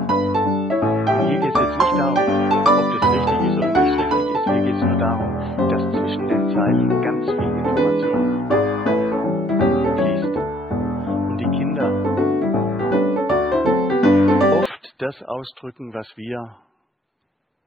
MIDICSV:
0, 0, Header, 1, 2, 480
1, 0, Start_track
1, 0, Key_signature, 1, "major"
1, 0, Tempo, 366300
1, 119, Time_signature, 4, 2, 24, 8
1, 19204, End_track
2, 0, Start_track
2, 0, Title_t, "Upright piano"
2, 0, Program_c, 0, 0
2, 114, Note_on_c, 0, 43, 61
2, 116, Note_on_c, 0, 31, 49
2, 119, Note_on_c, 0, 83, 91
2, 130, Note_on_c, 0, 71, 68
2, 381, Note_off_c, 0, 83, 0
2, 411, Note_off_c, 0, 71, 0
2, 452, Note_on_c, 0, 81, 86
2, 454, Note_on_c, 0, 69, 60
2, 523, Note_off_c, 0, 43, 0
2, 524, Note_off_c, 0, 31, 0
2, 592, Note_on_c, 0, 55, 38
2, 603, Note_on_c, 0, 62, 43
2, 848, Note_off_c, 0, 81, 0
2, 857, Note_off_c, 0, 55, 0
2, 864, Note_off_c, 0, 62, 0
2, 887, Note_off_c, 0, 69, 0
2, 919, Note_on_c, 0, 76, 67
2, 934, Note_on_c, 0, 64, 60
2, 940, Note_on_c, 0, 73, 57
2, 1071, Note_on_c, 0, 33, 68
2, 1078, Note_on_c, 0, 45, 68
2, 1320, Note_off_c, 0, 76, 0
2, 1366, Note_off_c, 0, 64, 0
2, 1369, Note_off_c, 0, 73, 0
2, 1399, Note_on_c, 0, 79, 85
2, 1412, Note_on_c, 0, 76, 58
2, 1419, Note_on_c, 0, 67, 65
2, 1480, Note_off_c, 0, 33, 0
2, 1484, Note_off_c, 0, 45, 0
2, 1548, Note_on_c, 0, 55, 48
2, 1551, Note_on_c, 0, 52, 42
2, 1560, Note_on_c, 0, 61, 49
2, 1799, Note_off_c, 0, 79, 0
2, 1813, Note_off_c, 0, 55, 0
2, 1816, Note_off_c, 0, 52, 0
2, 1822, Note_off_c, 0, 61, 0
2, 1844, Note_off_c, 0, 76, 0
2, 1848, Note_off_c, 0, 67, 0
2, 1858, Note_on_c, 0, 81, 73
2, 1872, Note_on_c, 0, 69, 59
2, 2005, Note_off_c, 0, 81, 0
2, 2026, Note_on_c, 0, 38, 75
2, 2027, Note_off_c, 0, 69, 0
2, 2028, Note_on_c, 0, 50, 58
2, 2035, Note_on_c, 0, 86, 94
2, 2051, Note_on_c, 0, 74, 67
2, 2296, Note_off_c, 0, 86, 0
2, 2330, Note_off_c, 0, 74, 0
2, 2360, Note_on_c, 0, 84, 96
2, 2376, Note_on_c, 0, 72, 66
2, 2382, Note_on_c, 0, 81, 68
2, 2436, Note_off_c, 0, 38, 0
2, 2437, Note_off_c, 0, 50, 0
2, 2513, Note_on_c, 0, 54, 48
2, 2515, Note_on_c, 0, 50, 47
2, 2525, Note_on_c, 0, 62, 58
2, 2759, Note_off_c, 0, 84, 0
2, 2776, Note_off_c, 0, 54, 0
2, 2778, Note_off_c, 0, 50, 0
2, 2784, Note_off_c, 0, 62, 0
2, 2805, Note_off_c, 0, 72, 0
2, 2808, Note_off_c, 0, 81, 0
2, 2827, Note_on_c, 0, 79, 94
2, 2842, Note_on_c, 0, 74, 71
2, 2847, Note_on_c, 0, 67, 73
2, 2980, Note_on_c, 0, 31, 78
2, 2983, Note_on_c, 0, 43, 82
2, 3231, Note_off_c, 0, 79, 0
2, 3277, Note_off_c, 0, 74, 0
2, 3280, Note_off_c, 0, 67, 0
2, 3286, Note_on_c, 0, 81, 103
2, 3314, Note_on_c, 0, 69, 78
2, 3391, Note_off_c, 0, 31, 0
2, 3393, Note_off_c, 0, 43, 0
2, 3436, Note_off_c, 0, 81, 0
2, 3465, Note_off_c, 0, 69, 0
2, 3480, Note_on_c, 0, 50, 54
2, 3483, Note_on_c, 0, 86, 118
2, 3486, Note_on_c, 0, 55, 50
2, 3487, Note_on_c, 0, 59, 62
2, 3504, Note_on_c, 0, 83, 85
2, 3506, Note_on_c, 0, 74, 91
2, 3740, Note_off_c, 0, 50, 0
2, 3745, Note_off_c, 0, 55, 0
2, 3745, Note_off_c, 0, 59, 0
2, 3884, Note_off_c, 0, 86, 0
2, 3933, Note_off_c, 0, 83, 0
2, 3934, Note_off_c, 0, 74, 0
2, 3953, Note_on_c, 0, 40, 75
2, 3961, Note_on_c, 0, 83, 113
2, 3964, Note_on_c, 0, 28, 65
2, 3981, Note_on_c, 0, 71, 74
2, 4217, Note_off_c, 0, 83, 0
2, 4252, Note_off_c, 0, 71, 0
2, 4286, Note_on_c, 0, 81, 99
2, 4288, Note_on_c, 0, 69, 75
2, 4358, Note_off_c, 0, 40, 0
2, 4364, Note_off_c, 0, 28, 0
2, 4444, Note_on_c, 0, 52, 51
2, 4449, Note_on_c, 0, 59, 53
2, 4455, Note_on_c, 0, 55, 52
2, 4680, Note_off_c, 0, 81, 0
2, 4702, Note_off_c, 0, 52, 0
2, 4706, Note_off_c, 0, 59, 0
2, 4710, Note_off_c, 0, 55, 0
2, 4718, Note_off_c, 0, 69, 0
2, 4742, Note_on_c, 0, 76, 84
2, 4763, Note_on_c, 0, 64, 69
2, 4883, Note_off_c, 0, 76, 0
2, 4909, Note_off_c, 0, 64, 0
2, 4912, Note_on_c, 0, 38, 83
2, 4913, Note_on_c, 0, 50, 67
2, 4913, Note_on_c, 0, 78, 94
2, 4932, Note_on_c, 0, 66, 73
2, 5172, Note_off_c, 0, 78, 0
2, 5206, Note_off_c, 0, 66, 0
2, 5219, Note_on_c, 0, 81, 80
2, 5235, Note_on_c, 0, 69, 68
2, 5316, Note_off_c, 0, 38, 0
2, 5317, Note_off_c, 0, 50, 0
2, 5361, Note_off_c, 0, 81, 0
2, 5379, Note_on_c, 0, 57, 46
2, 5379, Note_on_c, 0, 62, 51
2, 5383, Note_off_c, 0, 69, 0
2, 5387, Note_on_c, 0, 83, 93
2, 5396, Note_on_c, 0, 71, 75
2, 5644, Note_off_c, 0, 57, 0
2, 5644, Note_off_c, 0, 62, 0
2, 5647, Note_off_c, 0, 83, 0
2, 5677, Note_off_c, 0, 71, 0
2, 5695, Note_on_c, 0, 81, 72
2, 5710, Note_on_c, 0, 69, 54
2, 5839, Note_off_c, 0, 81, 0
2, 5846, Note_on_c, 0, 43, 54
2, 5853, Note_on_c, 0, 31, 51
2, 5856, Note_on_c, 0, 79, 70
2, 5860, Note_off_c, 0, 69, 0
2, 5876, Note_on_c, 0, 67, 54
2, 5880, Note_on_c, 0, 74, 55
2, 6260, Note_off_c, 0, 43, 0
2, 6264, Note_off_c, 0, 31, 0
2, 6310, Note_on_c, 0, 30, 55
2, 6313, Note_on_c, 0, 42, 57
2, 6681, Note_off_c, 0, 30, 0
2, 6683, Note_off_c, 0, 42, 0
2, 6810, Note_on_c, 0, 28, 53
2, 6815, Note_on_c, 0, 40, 54
2, 7174, Note_off_c, 0, 28, 0
2, 7177, Note_off_c, 0, 40, 0
2, 7307, Note_on_c, 0, 30, 56
2, 7307, Note_on_c, 0, 42, 53
2, 7313, Note_off_c, 0, 67, 0
2, 7319, Note_on_c, 0, 72, 72
2, 7333, Note_on_c, 0, 67, 54
2, 7344, Note_off_c, 0, 79, 0
2, 7565, Note_off_c, 0, 74, 0
2, 7664, Note_off_c, 0, 42, 0
2, 7665, Note_off_c, 0, 30, 0
2, 7719, Note_off_c, 0, 72, 0
2, 7764, Note_off_c, 0, 67, 0
2, 7770, Note_on_c, 0, 31, 48
2, 7774, Note_on_c, 0, 43, 46
2, 7782, Note_on_c, 0, 69, 68
2, 7795, Note_on_c, 0, 62, 55
2, 8044, Note_off_c, 0, 69, 0
2, 8075, Note_off_c, 0, 62, 0
2, 8112, Note_on_c, 0, 67, 52
2, 8130, Note_on_c, 0, 59, 39
2, 8182, Note_off_c, 0, 31, 0
2, 8185, Note_off_c, 0, 43, 0
2, 8235, Note_off_c, 0, 59, 0
2, 8247, Note_off_c, 0, 67, 0
2, 8255, Note_on_c, 0, 59, 36
2, 8257, Note_on_c, 0, 64, 69
2, 8268, Note_on_c, 0, 62, 45
2, 8283, Note_on_c, 0, 55, 57
2, 8521, Note_off_c, 0, 59, 0
2, 8521, Note_off_c, 0, 64, 0
2, 8530, Note_off_c, 0, 62, 0
2, 8560, Note_off_c, 0, 55, 0
2, 8575, Note_on_c, 0, 63, 59
2, 8590, Note_on_c, 0, 54, 43
2, 8727, Note_on_c, 0, 47, 58
2, 8733, Note_on_c, 0, 35, 53
2, 8981, Note_off_c, 0, 63, 0
2, 9027, Note_off_c, 0, 54, 0
2, 9045, Note_on_c, 0, 66, 70
2, 9062, Note_on_c, 0, 57, 50
2, 9141, Note_off_c, 0, 47, 0
2, 9144, Note_off_c, 0, 35, 0
2, 9202, Note_off_c, 0, 57, 0
2, 9222, Note_on_c, 0, 51, 35
2, 9222, Note_on_c, 0, 57, 38
2, 9229, Note_on_c, 0, 59, 39
2, 9455, Note_off_c, 0, 66, 0
2, 9486, Note_off_c, 0, 51, 0
2, 9486, Note_off_c, 0, 57, 0
2, 9491, Note_off_c, 0, 59, 0
2, 9536, Note_on_c, 0, 68, 62
2, 9538, Note_on_c, 0, 59, 54
2, 9675, Note_on_c, 0, 28, 55
2, 9675, Note_on_c, 0, 40, 56
2, 9942, Note_off_c, 0, 68, 0
2, 9982, Note_off_c, 0, 59, 0
2, 10017, Note_on_c, 0, 69, 73
2, 10036, Note_on_c, 0, 60, 58
2, 10095, Note_off_c, 0, 28, 0
2, 10095, Note_off_c, 0, 40, 0
2, 10160, Note_off_c, 0, 69, 0
2, 10161, Note_on_c, 0, 52, 37
2, 10168, Note_on_c, 0, 56, 46
2, 10178, Note_on_c, 0, 71, 96
2, 10184, Note_off_c, 0, 60, 0
2, 10192, Note_on_c, 0, 62, 65
2, 10431, Note_off_c, 0, 52, 0
2, 10437, Note_off_c, 0, 56, 0
2, 10443, Note_off_c, 0, 71, 0
2, 10476, Note_off_c, 0, 62, 0
2, 10516, Note_on_c, 0, 71, 77
2, 10525, Note_on_c, 0, 62, 57
2, 10658, Note_on_c, 0, 47, 53
2, 10659, Note_on_c, 0, 35, 61
2, 10914, Note_off_c, 0, 71, 0
2, 10957, Note_off_c, 0, 62, 0
2, 11069, Note_off_c, 0, 47, 0
2, 11070, Note_off_c, 0, 35, 0
2, 11135, Note_on_c, 0, 32, 62
2, 11138, Note_on_c, 0, 44, 62
2, 11147, Note_on_c, 0, 74, 89
2, 11169, Note_on_c, 0, 68, 69
2, 11524, Note_off_c, 0, 32, 0
2, 11525, Note_off_c, 0, 44, 0
2, 11555, Note_off_c, 0, 74, 0
2, 11603, Note_on_c, 0, 33, 57
2, 11604, Note_on_c, 0, 45, 68
2, 11605, Note_off_c, 0, 68, 0
2, 11614, Note_on_c, 0, 71, 90
2, 11629, Note_on_c, 0, 64, 64
2, 11882, Note_off_c, 0, 71, 0
2, 11915, Note_off_c, 0, 64, 0
2, 11948, Note_on_c, 0, 69, 64
2, 11966, Note_on_c, 0, 61, 48
2, 12022, Note_off_c, 0, 33, 0
2, 12022, Note_off_c, 0, 45, 0
2, 12100, Note_off_c, 0, 61, 0
2, 12105, Note_on_c, 0, 52, 41
2, 12106, Note_on_c, 0, 55, 40
2, 12119, Note_on_c, 0, 61, 40
2, 12352, Note_off_c, 0, 69, 0
2, 12370, Note_off_c, 0, 52, 0
2, 12371, Note_off_c, 0, 55, 0
2, 12380, Note_off_c, 0, 61, 0
2, 12436, Note_on_c, 0, 64, 74
2, 12447, Note_on_c, 0, 55, 58
2, 12568, Note_on_c, 0, 28, 51
2, 12569, Note_on_c, 0, 40, 59
2, 12573, Note_off_c, 0, 64, 0
2, 12587, Note_on_c, 0, 67, 85
2, 12592, Note_off_c, 0, 55, 0
2, 12596, Note_on_c, 0, 61, 67
2, 12850, Note_off_c, 0, 67, 0
2, 12880, Note_off_c, 0, 61, 0
2, 12900, Note_on_c, 0, 69, 73
2, 12924, Note_on_c, 0, 61, 53
2, 12985, Note_off_c, 0, 28, 0
2, 12986, Note_off_c, 0, 40, 0
2, 13044, Note_off_c, 0, 69, 0
2, 13062, Note_off_c, 0, 61, 0
2, 13080, Note_on_c, 0, 73, 81
2, 13081, Note_on_c, 0, 61, 41
2, 13084, Note_on_c, 0, 52, 35
2, 13084, Note_on_c, 0, 55, 39
2, 13106, Note_on_c, 0, 64, 58
2, 13338, Note_off_c, 0, 73, 0
2, 13343, Note_off_c, 0, 61, 0
2, 13344, Note_off_c, 0, 52, 0
2, 13345, Note_off_c, 0, 55, 0
2, 13377, Note_off_c, 0, 64, 0
2, 13394, Note_on_c, 0, 71, 59
2, 13408, Note_on_c, 0, 62, 48
2, 13533, Note_off_c, 0, 71, 0
2, 13554, Note_off_c, 0, 62, 0
2, 13566, Note_on_c, 0, 38, 51
2, 13568, Note_on_c, 0, 50, 47
2, 13574, Note_on_c, 0, 69, 67
2, 13588, Note_on_c, 0, 62, 46
2, 13968, Note_off_c, 0, 38, 0
2, 13969, Note_off_c, 0, 50, 0
2, 14029, Note_on_c, 0, 28, 49
2, 14030, Note_on_c, 0, 40, 52
2, 14390, Note_off_c, 0, 28, 0
2, 14391, Note_off_c, 0, 40, 0
2, 14502, Note_on_c, 0, 43, 52
2, 14504, Note_on_c, 0, 31, 53
2, 14791, Note_off_c, 0, 69, 0
2, 14867, Note_off_c, 0, 43, 0
2, 14868, Note_off_c, 0, 31, 0
2, 14960, Note_off_c, 0, 62, 0
2, 14978, Note_on_c, 0, 30, 51
2, 14988, Note_on_c, 0, 42, 57
2, 15345, Note_off_c, 0, 30, 0
2, 15351, Note_off_c, 0, 42, 0
2, 15460, Note_on_c, 0, 43, 51
2, 15462, Note_on_c, 0, 31, 52
2, 15464, Note_on_c, 0, 71, 72
2, 15480, Note_on_c, 0, 62, 56
2, 15732, Note_off_c, 0, 71, 0
2, 15766, Note_off_c, 0, 62, 0
2, 15784, Note_on_c, 0, 69, 66
2, 15804, Note_on_c, 0, 60, 45
2, 15875, Note_off_c, 0, 43, 0
2, 15877, Note_off_c, 0, 31, 0
2, 15930, Note_off_c, 0, 69, 0
2, 15943, Note_on_c, 0, 50, 38
2, 15944, Note_on_c, 0, 59, 38
2, 15952, Note_on_c, 0, 66, 70
2, 15955, Note_off_c, 0, 60, 0
2, 15956, Note_on_c, 0, 62, 37
2, 15970, Note_on_c, 0, 57, 57
2, 16211, Note_off_c, 0, 50, 0
2, 16212, Note_off_c, 0, 59, 0
2, 16217, Note_off_c, 0, 66, 0
2, 16220, Note_off_c, 0, 62, 0
2, 16251, Note_off_c, 0, 57, 0
2, 16271, Note_on_c, 0, 64, 67
2, 16287, Note_on_c, 0, 55, 48
2, 16426, Note_on_c, 0, 33, 55
2, 16429, Note_on_c, 0, 45, 58
2, 16678, Note_off_c, 0, 64, 0
2, 16725, Note_off_c, 0, 55, 0
2, 16763, Note_on_c, 0, 67, 69
2, 16774, Note_on_c, 0, 59, 57
2, 16840, Note_off_c, 0, 33, 0
2, 16841, Note_off_c, 0, 45, 0
2, 16902, Note_off_c, 0, 67, 0
2, 16913, Note_on_c, 0, 55, 44
2, 16921, Note_off_c, 0, 59, 0
2, 16928, Note_on_c, 0, 71, 80
2, 16929, Note_on_c, 0, 57, 37
2, 16929, Note_on_c, 0, 61, 46
2, 16950, Note_on_c, 0, 62, 61
2, 17179, Note_off_c, 0, 55, 0
2, 17187, Note_off_c, 0, 71, 0
2, 17191, Note_off_c, 0, 57, 0
2, 17191, Note_off_c, 0, 61, 0
2, 17224, Note_off_c, 0, 62, 0
2, 17246, Note_on_c, 0, 69, 73
2, 17269, Note_on_c, 0, 61, 53
2, 17384, Note_off_c, 0, 69, 0
2, 17409, Note_off_c, 0, 61, 0
2, 17421, Note_on_c, 0, 38, 61
2, 17421, Note_on_c, 0, 74, 89
2, 17423, Note_on_c, 0, 50, 62
2, 17445, Note_on_c, 0, 66, 64
2, 17675, Note_off_c, 0, 74, 0
2, 17712, Note_off_c, 0, 66, 0
2, 17712, Note_on_c, 0, 72, 84
2, 17733, Note_on_c, 0, 64, 66
2, 17821, Note_off_c, 0, 38, 0
2, 17822, Note_off_c, 0, 50, 0
2, 17857, Note_off_c, 0, 72, 0
2, 17882, Note_off_c, 0, 64, 0
2, 17882, Note_on_c, 0, 54, 46
2, 17893, Note_on_c, 0, 57, 42
2, 17895, Note_on_c, 0, 69, 88
2, 17911, Note_on_c, 0, 60, 66
2, 18146, Note_off_c, 0, 54, 0
2, 18152, Note_off_c, 0, 69, 0
2, 18154, Note_off_c, 0, 57, 0
2, 18185, Note_off_c, 0, 60, 0
2, 18212, Note_on_c, 0, 67, 85
2, 18222, Note_on_c, 0, 59, 63
2, 18349, Note_off_c, 0, 67, 0
2, 18367, Note_off_c, 0, 59, 0
2, 18383, Note_on_c, 0, 43, 81
2, 18387, Note_on_c, 0, 31, 63
2, 18389, Note_on_c, 0, 71, 101
2, 18416, Note_on_c, 0, 62, 76
2, 18641, Note_off_c, 0, 71, 0
2, 18679, Note_off_c, 0, 62, 0
2, 18711, Note_on_c, 0, 69, 89
2, 18735, Note_on_c, 0, 60, 71
2, 18783, Note_off_c, 0, 43, 0
2, 18785, Note_off_c, 0, 31, 0
2, 18840, Note_off_c, 0, 69, 0
2, 18865, Note_off_c, 0, 60, 0
2, 18874, Note_on_c, 0, 55, 42
2, 18878, Note_on_c, 0, 74, 106
2, 18881, Note_on_c, 0, 59, 49
2, 18896, Note_on_c, 0, 67, 81
2, 19126, Note_off_c, 0, 74, 0
2, 19130, Note_off_c, 0, 55, 0
2, 19135, Note_off_c, 0, 59, 0
2, 19159, Note_off_c, 0, 67, 0
2, 19204, End_track
0, 0, End_of_file